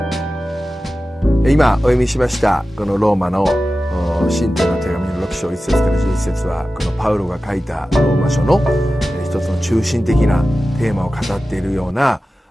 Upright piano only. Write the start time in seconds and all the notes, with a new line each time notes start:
Already playing: E3 G3 B3 D4 G4 B4 D5 G5
1.23 E3 G3 B3 C#4
3.47 F#4 B4 D5
4.19 E3 F#3 A3 B3
4.59 A4 B4 E5
5.69 A3 B3 C#4 E5
5.73 A4 B4
7.91 D3 A3 F#4
7.95 C#3 F#4 A4 D5
8.66 F#4 A4 D5
10.09 D3 F4
10.16 G#3 C4